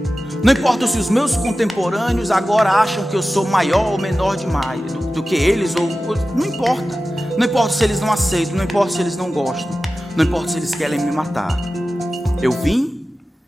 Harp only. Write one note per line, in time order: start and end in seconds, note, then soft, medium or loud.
0.00 0.10 D3 medium
0.00 0.10 E3 medium
0.00 0.10 F3 medium
0.00 0.18 A3 medium
0.00 2.73 D4 medium
0.06 0.81 C4 medium
0.18 0.68 A3 medium
0.31 1.06 E3 medium
0.56 1.31 F3 medium
0.69 0.94 A3 medium
0.81 1.57 C4 medium
0.94 1.45 A3 medium
1.07 1.82 E3 medium
1.32 2.08 F3 medium
1.45 1.70 A3 medium
1.58 2.40 C4 medium
1.71 5.04 A3 medium
1.83 2.14 E3 medium
2.09 2.65 F3 medium
2.21 2.46 G3 medium
2.34 3.10 B3 medium
2.47 2.65 G3 medium
2.60 3.35 D3 medium
2.85 3.41 F3 medium
2.98 3.22 G3 medium
3.10 3.85 B3 medium
3.23 3.41 G3 medium
3.36 4.17 D3 medium
3.61 4.17 F3 medium
3.74 3.98 G3 loud
3.86 4.55 B3 medium
3.99 4.17 G3 medium
4.11 4.86 E3 medium
4.37 5.12 G3 medium
4.49 4.75 C4 loud
4.62 5.38 E4 medium
4.75 5.25 C4 medium
4.88 5.63 E3 medium
5.13 5.89 G3 medium
5.26 5.51 C4 medium
5.39 6.34 E4 medium
5.52 6.02 C4 medium
5.64 6.21 E3 loud
5.90 6.21 G3 medium
6.03 7.74 C4 medium
6.16 6.91 A3 medium
6.28 6.46 F3 medium
6.41 7.16 D3 loud
6.66 7.22 E3 medium
6.79 7.03 F3 medium
6.92 7.55 A3 loud
7.04 7.22 F3 medium
7.17 7.92 D3 loud
7.42 7.99 G3 medium
7.55 7.80 A3 medium
7.68 8.75 B3 medium
7.80 8.56 A3 medium
7.93 8.24 D3 medium
8.19 8.94 F3 loud
8.44 9.19 G3 medium
8.57 8.82 A3 loud
8.69 9.45 C4 medium
8.82 9.33 A3 medium
8.95 9.70 F3 loud
9.20 9.96 G3 medium
9.33 9.58 A3 loud
9.46 10.22 C4 medium
9.59 10.09 A3 medium
9.71 10.46 F3 medium
9.97 10.72 G3 medium
10.09 10.35 A3 loud
10.22 10.98 C4 loud
10.35 10.86 A3 medium
10.47 11.23 F3 loud
10.73 11.49 G3 medium
10.86 11.11 A3 loud
10.99 11.75 C4 loud
11.12 11.62 A3 medium
11.24 11.99 F3 loud
11.50 12.24 G3 medium
11.62 11.87 A3 medium
11.75 12.37 C4 medium
11.88 12.73 A3 medium
12.00 12.31 F3 loud
12.26 12.73 G3 medium
12.38 12.63 C4 loud
12.51 12.73 E4 loud
12.64 12.73 C4 medium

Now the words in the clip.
Não importa se os meus contemporâneos agora acham que eu sou maior ou menor demais do, do que eles, ou, ou, não importa. Não importa se eles não aceitam, não importa se eles não gostam, não importa se eles querem me matar. Eu vim